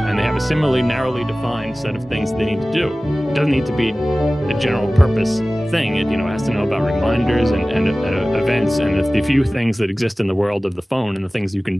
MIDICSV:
0, 0, Header, 1, 9, 480
1, 0, Start_track
1, 0, Key_signature, 2, "major"
1, 0, Tempo, 486224
1, 152, Time_signature, 2, 2, 24, 8
1, 2076, Tempo, 469116
1, 9701, End_track
2, 0, Start_track
2, 0, Title_t, "Violin section"
2, 0, Program_c, 0, 48
2, 0, Note_on_c, 0, 85, 38
2, 155, Note_off_c, 0, 85, 0
2, 161, Note_on_c, 0, 83, 44
2, 595, Note_off_c, 0, 83, 0
2, 626, Note_on_c, 0, 83, 46
2, 1096, Note_off_c, 0, 83, 0
2, 1114, Note_on_c, 0, 81, 38
2, 1878, Note_off_c, 0, 81, 0
2, 2082, Note_on_c, 0, 78, 37
2, 2300, Note_off_c, 0, 78, 0
2, 2312, Note_on_c, 0, 78, 33
2, 2550, Note_off_c, 0, 78, 0
2, 2557, Note_on_c, 0, 76, 38
2, 2773, Note_off_c, 0, 76, 0
2, 2785, Note_on_c, 0, 76, 30
2, 3023, Note_off_c, 0, 76, 0
2, 3023, Note_on_c, 0, 74, 41
2, 3258, Note_off_c, 0, 74, 0
2, 3270, Note_on_c, 0, 74, 40
2, 3485, Note_off_c, 0, 74, 0
2, 3497, Note_on_c, 0, 74, 46
2, 3708, Note_off_c, 0, 74, 0
2, 3720, Note_on_c, 0, 74, 39
2, 3963, Note_off_c, 0, 74, 0
2, 3973, Note_on_c, 0, 74, 50
2, 4417, Note_off_c, 0, 74, 0
2, 4441, Note_on_c, 0, 74, 50
2, 4920, Note_off_c, 0, 74, 0
2, 4942, Note_on_c, 0, 74, 43
2, 5418, Note_off_c, 0, 74, 0
2, 5423, Note_on_c, 0, 73, 40
2, 5698, Note_off_c, 0, 73, 0
2, 5917, Note_on_c, 0, 78, 39
2, 6139, Note_off_c, 0, 78, 0
2, 6155, Note_on_c, 0, 74, 38
2, 6394, Note_off_c, 0, 74, 0
2, 6395, Note_on_c, 0, 73, 43
2, 6617, Note_off_c, 0, 73, 0
2, 6644, Note_on_c, 0, 76, 36
2, 6876, Note_off_c, 0, 76, 0
2, 6883, Note_on_c, 0, 78, 47
2, 7097, Note_off_c, 0, 78, 0
2, 7104, Note_on_c, 0, 74, 45
2, 7332, Note_on_c, 0, 78, 48
2, 7341, Note_off_c, 0, 74, 0
2, 7568, Note_on_c, 0, 74, 42
2, 7572, Note_off_c, 0, 78, 0
2, 7794, Note_off_c, 0, 74, 0
2, 7807, Note_on_c, 0, 74, 52
2, 8252, Note_off_c, 0, 74, 0
2, 8278, Note_on_c, 0, 76, 57
2, 8763, Note_on_c, 0, 74, 46
2, 8766, Note_off_c, 0, 76, 0
2, 9541, Note_off_c, 0, 74, 0
2, 9701, End_track
3, 0, Start_track
3, 0, Title_t, "Cor anglais"
3, 0, Program_c, 1, 69
3, 20, Note_on_c, 1, 78, 62
3, 140, Note_on_c, 1, 69, 69
3, 154, Note_off_c, 1, 78, 0
3, 370, Note_on_c, 1, 71, 55
3, 385, Note_off_c, 1, 69, 0
3, 609, Note_off_c, 1, 71, 0
3, 615, Note_on_c, 1, 76, 64
3, 971, Note_off_c, 1, 76, 0
3, 976, Note_on_c, 1, 74, 51
3, 1033, Note_off_c, 1, 74, 0
3, 1088, Note_on_c, 1, 73, 49
3, 1575, Note_off_c, 1, 73, 0
3, 9701, End_track
4, 0, Start_track
4, 0, Title_t, "Violin section"
4, 0, Program_c, 2, 48
4, 0, Note_on_c, 2, 67, 43
4, 147, Note_on_c, 2, 66, 43
4, 153, Note_off_c, 2, 67, 0
4, 588, Note_off_c, 2, 66, 0
4, 621, Note_on_c, 2, 64, 48
4, 1088, Note_off_c, 2, 64, 0
4, 1100, Note_on_c, 2, 64, 38
4, 1855, Note_off_c, 2, 64, 0
4, 2068, Note_on_c, 2, 66, 37
4, 2302, Note_off_c, 2, 66, 0
4, 2314, Note_on_c, 2, 66, 29
4, 2533, Note_on_c, 2, 69, 41
4, 2551, Note_off_c, 2, 66, 0
4, 2768, Note_off_c, 2, 69, 0
4, 2781, Note_on_c, 2, 69, 37
4, 3021, Note_off_c, 2, 69, 0
4, 3035, Note_on_c, 2, 69, 40
4, 3247, Note_off_c, 2, 69, 0
4, 3259, Note_on_c, 2, 69, 37
4, 3487, Note_off_c, 2, 69, 0
4, 3500, Note_on_c, 2, 69, 51
4, 3712, Note_off_c, 2, 69, 0
4, 3724, Note_on_c, 2, 69, 51
4, 3965, Note_off_c, 2, 69, 0
4, 3973, Note_on_c, 2, 72, 49
4, 4417, Note_off_c, 2, 72, 0
4, 4457, Note_on_c, 2, 71, 49
4, 4933, Note_on_c, 2, 74, 43
4, 4938, Note_off_c, 2, 71, 0
4, 5413, Note_off_c, 2, 74, 0
4, 5422, Note_on_c, 2, 76, 48
4, 5650, Note_off_c, 2, 76, 0
4, 5656, Note_on_c, 2, 74, 48
4, 5893, Note_on_c, 2, 69, 37
4, 5906, Note_off_c, 2, 74, 0
4, 6126, Note_off_c, 2, 69, 0
4, 6158, Note_on_c, 2, 66, 35
4, 6391, Note_on_c, 2, 69, 45
4, 6396, Note_off_c, 2, 66, 0
4, 6615, Note_off_c, 2, 69, 0
4, 6640, Note_on_c, 2, 73, 43
4, 6874, Note_off_c, 2, 73, 0
4, 6884, Note_on_c, 2, 69, 48
4, 7097, Note_off_c, 2, 69, 0
4, 7123, Note_on_c, 2, 66, 46
4, 7350, Note_off_c, 2, 66, 0
4, 7355, Note_on_c, 2, 69, 55
4, 7584, Note_off_c, 2, 69, 0
4, 7597, Note_on_c, 2, 66, 52
4, 7823, Note_off_c, 2, 66, 0
4, 7826, Note_on_c, 2, 69, 54
4, 8263, Note_off_c, 2, 69, 0
4, 8289, Note_on_c, 2, 69, 59
4, 8762, Note_off_c, 2, 69, 0
4, 8782, Note_on_c, 2, 69, 41
4, 9536, Note_off_c, 2, 69, 0
4, 9701, End_track
5, 0, Start_track
5, 0, Title_t, "Viola section"
5, 0, Program_c, 3, 48
5, 0, Note_on_c, 3, 64, 41
5, 156, Note_off_c, 3, 64, 0
5, 168, Note_on_c, 3, 62, 45
5, 599, Note_off_c, 3, 62, 0
5, 634, Note_on_c, 3, 62, 43
5, 1100, Note_off_c, 3, 62, 0
5, 1105, Note_on_c, 3, 61, 42
5, 1858, Note_off_c, 3, 61, 0
5, 2072, Note_on_c, 3, 66, 37
5, 2299, Note_off_c, 3, 66, 0
5, 2312, Note_on_c, 3, 66, 29
5, 2550, Note_off_c, 3, 66, 0
5, 2561, Note_on_c, 3, 67, 36
5, 2776, Note_off_c, 3, 67, 0
5, 2788, Note_on_c, 3, 67, 34
5, 3025, Note_off_c, 3, 67, 0
5, 3037, Note_on_c, 3, 66, 44
5, 3247, Note_off_c, 3, 66, 0
5, 3259, Note_on_c, 3, 66, 38
5, 3489, Note_off_c, 3, 66, 0
5, 3501, Note_on_c, 3, 66, 40
5, 3721, Note_off_c, 3, 66, 0
5, 3733, Note_on_c, 3, 66, 41
5, 3969, Note_off_c, 3, 66, 0
5, 3979, Note_on_c, 3, 69, 52
5, 4420, Note_off_c, 3, 69, 0
5, 4446, Note_on_c, 3, 67, 50
5, 4929, Note_on_c, 3, 66, 42
5, 4932, Note_off_c, 3, 67, 0
5, 5421, Note_off_c, 3, 66, 0
5, 5424, Note_on_c, 3, 64, 35
5, 5704, Note_off_c, 3, 64, 0
5, 5906, Note_on_c, 3, 62, 38
5, 6133, Note_off_c, 3, 62, 0
5, 6148, Note_on_c, 3, 66, 36
5, 6385, Note_on_c, 3, 64, 39
5, 6391, Note_off_c, 3, 66, 0
5, 6612, Note_off_c, 3, 64, 0
5, 6632, Note_on_c, 3, 67, 42
5, 6866, Note_on_c, 3, 62, 52
5, 6870, Note_off_c, 3, 67, 0
5, 7088, Note_off_c, 3, 62, 0
5, 7095, Note_on_c, 3, 66, 45
5, 7334, Note_on_c, 3, 62, 51
5, 7336, Note_off_c, 3, 66, 0
5, 7571, Note_on_c, 3, 66, 45
5, 7573, Note_off_c, 3, 62, 0
5, 7803, Note_off_c, 3, 66, 0
5, 7815, Note_on_c, 3, 66, 50
5, 8257, Note_off_c, 3, 66, 0
5, 8293, Note_on_c, 3, 67, 47
5, 8760, Note_on_c, 3, 66, 45
5, 8764, Note_off_c, 3, 67, 0
5, 9207, Note_off_c, 3, 66, 0
5, 9254, Note_on_c, 3, 66, 41
5, 9488, Note_off_c, 3, 66, 0
5, 9498, Note_on_c, 3, 67, 43
5, 9701, Note_off_c, 3, 67, 0
5, 9701, End_track
6, 0, Start_track
6, 0, Title_t, "French horn section"
6, 0, Program_c, 4, 60
6, 2067, Note_on_c, 4, 57, 52
6, 2750, Note_off_c, 4, 57, 0
6, 2778, Note_on_c, 4, 64, 56
6, 3025, Note_off_c, 4, 64, 0
6, 3039, Note_on_c, 4, 62, 57
6, 3263, Note_on_c, 4, 61, 66
6, 3270, Note_off_c, 4, 62, 0
6, 3505, Note_off_c, 4, 61, 0
6, 3513, Note_on_c, 4, 59, 57
6, 3858, Note_off_c, 4, 59, 0
6, 3862, Note_on_c, 4, 57, 58
6, 3915, Note_off_c, 4, 57, 0
6, 3984, Note_on_c, 4, 66, 72
6, 4213, Note_off_c, 4, 66, 0
6, 4222, Note_on_c, 4, 62, 72
6, 4328, Note_off_c, 4, 62, 0
6, 4454, Note_on_c, 4, 61, 70
6, 4682, Note_on_c, 4, 59, 60
6, 4689, Note_off_c, 4, 61, 0
6, 4930, Note_off_c, 4, 59, 0
6, 4937, Note_on_c, 4, 57, 51
6, 5654, Note_off_c, 4, 57, 0
6, 5911, Note_on_c, 4, 57, 60
6, 6592, Note_off_c, 4, 57, 0
6, 6616, Note_on_c, 4, 64, 60
6, 6726, Note_off_c, 4, 64, 0
6, 6849, Note_on_c, 4, 62, 76
6, 7091, Note_off_c, 4, 62, 0
6, 7101, Note_on_c, 4, 61, 78
6, 7208, Note_off_c, 4, 61, 0
6, 7328, Note_on_c, 4, 59, 75
6, 7668, Note_on_c, 4, 57, 66
6, 7681, Note_off_c, 4, 59, 0
6, 7784, Note_off_c, 4, 57, 0
6, 7797, Note_on_c, 4, 57, 71
6, 8037, Note_off_c, 4, 57, 0
6, 8040, Note_on_c, 4, 59, 69
6, 8279, Note_off_c, 4, 59, 0
6, 8288, Note_on_c, 4, 61, 68
6, 8749, Note_on_c, 4, 62, 63
6, 8771, Note_off_c, 4, 61, 0
6, 9498, Note_off_c, 4, 62, 0
6, 9701, End_track
7, 0, Start_track
7, 0, Title_t, "Cello section"
7, 0, Program_c, 5, 48
7, 155, Note_on_c, 5, 47, 48
7, 592, Note_off_c, 5, 47, 0
7, 631, Note_on_c, 5, 43, 43
7, 1107, Note_on_c, 5, 45, 36
7, 1108, Note_off_c, 5, 43, 0
7, 1537, Note_off_c, 5, 45, 0
7, 1594, Note_on_c, 5, 49, 47
7, 1820, Note_off_c, 5, 49, 0
7, 1835, Note_on_c, 5, 47, 44
7, 2075, Note_off_c, 5, 47, 0
7, 2075, Note_on_c, 5, 50, 34
7, 2157, Note_off_c, 5, 50, 0
7, 2325, Note_on_c, 5, 50, 34
7, 2407, Note_off_c, 5, 50, 0
7, 2565, Note_on_c, 5, 49, 39
7, 2646, Note_off_c, 5, 49, 0
7, 2800, Note_on_c, 5, 49, 37
7, 2882, Note_off_c, 5, 49, 0
7, 3039, Note_on_c, 5, 50, 40
7, 3121, Note_off_c, 5, 50, 0
7, 3272, Note_on_c, 5, 50, 42
7, 3354, Note_off_c, 5, 50, 0
7, 3506, Note_on_c, 5, 50, 47
7, 3588, Note_off_c, 5, 50, 0
7, 3743, Note_on_c, 5, 50, 50
7, 3825, Note_off_c, 5, 50, 0
7, 3977, Note_on_c, 5, 50, 47
7, 4419, Note_off_c, 5, 50, 0
7, 4451, Note_on_c, 5, 43, 46
7, 4935, Note_off_c, 5, 43, 0
7, 4936, Note_on_c, 5, 45, 38
7, 5704, Note_off_c, 5, 45, 0
7, 5910, Note_on_c, 5, 50, 47
7, 6336, Note_off_c, 5, 50, 0
7, 6397, Note_on_c, 5, 49, 50
7, 6816, Note_off_c, 5, 49, 0
7, 6875, Note_on_c, 5, 50, 50
7, 7288, Note_off_c, 5, 50, 0
7, 7341, Note_on_c, 5, 50, 58
7, 7757, Note_off_c, 5, 50, 0
7, 7806, Note_on_c, 5, 50, 48
7, 8252, Note_off_c, 5, 50, 0
7, 8285, Note_on_c, 5, 45, 55
7, 8768, Note_on_c, 5, 50, 45
7, 8769, Note_off_c, 5, 45, 0
7, 9544, Note_off_c, 5, 50, 0
7, 9701, End_track
8, 0, Start_track
8, 0, Title_t, "Timpani"
8, 0, Program_c, 6, 47
8, 3021, Note_on_c, 6, 50, 47
8, 3698, Note_off_c, 6, 50, 0
8, 5911, Note_on_c, 6, 50, 46
8, 6359, Note_off_c, 6, 50, 0
8, 6861, Note_on_c, 6, 50, 55
8, 7532, Note_off_c, 6, 50, 0
8, 9701, End_track
9, 0, Start_track
9, 0, Title_t, "Double bass section"
9, 0, Program_c, 7, 48
9, 0, Note_on_c, 7, 33, 53
9, 101, Note_off_c, 7, 33, 0
9, 153, Note_on_c, 7, 35, 49
9, 591, Note_off_c, 7, 35, 0
9, 632, Note_on_c, 7, 31, 47
9, 1108, Note_on_c, 7, 33, 39
9, 1109, Note_off_c, 7, 31, 0
9, 1859, Note_off_c, 7, 33, 0
9, 2074, Note_on_c, 7, 38, 37
9, 2155, Note_off_c, 7, 38, 0
9, 2320, Note_on_c, 7, 38, 32
9, 2402, Note_off_c, 7, 38, 0
9, 2566, Note_on_c, 7, 37, 39
9, 2648, Note_off_c, 7, 37, 0
9, 2797, Note_on_c, 7, 37, 44
9, 2879, Note_off_c, 7, 37, 0
9, 3037, Note_on_c, 7, 38, 44
9, 3119, Note_off_c, 7, 38, 0
9, 3272, Note_on_c, 7, 38, 43
9, 3354, Note_off_c, 7, 38, 0
9, 3516, Note_on_c, 7, 38, 51
9, 3597, Note_off_c, 7, 38, 0
9, 3749, Note_on_c, 7, 38, 51
9, 3831, Note_off_c, 7, 38, 0
9, 3983, Note_on_c, 7, 38, 52
9, 4422, Note_off_c, 7, 38, 0
9, 4460, Note_on_c, 7, 31, 46
9, 4939, Note_off_c, 7, 31, 0
9, 4943, Note_on_c, 7, 33, 38
9, 5708, Note_off_c, 7, 33, 0
9, 5913, Note_on_c, 7, 38, 46
9, 6337, Note_off_c, 7, 38, 0
9, 6390, Note_on_c, 7, 37, 47
9, 6813, Note_off_c, 7, 37, 0
9, 6867, Note_on_c, 7, 38, 62
9, 7285, Note_off_c, 7, 38, 0
9, 7344, Note_on_c, 7, 38, 58
9, 7758, Note_off_c, 7, 38, 0
9, 7817, Note_on_c, 7, 38, 52
9, 8258, Note_off_c, 7, 38, 0
9, 8293, Note_on_c, 7, 33, 48
9, 8774, Note_off_c, 7, 33, 0
9, 8774, Note_on_c, 7, 38, 43
9, 9547, Note_off_c, 7, 38, 0
9, 9701, End_track
0, 0, End_of_file